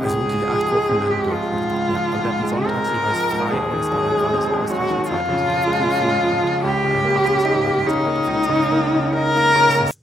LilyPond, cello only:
\new Staff \with { instrumentName = "Cello" } { \time 4/4 \key des \lydian \tempo 4 = 74 aes'4~ aes'16 g'16 f'4. bes'4 | aes'4. ges'8 f'2 | g'4. ees'4. bes'4 | }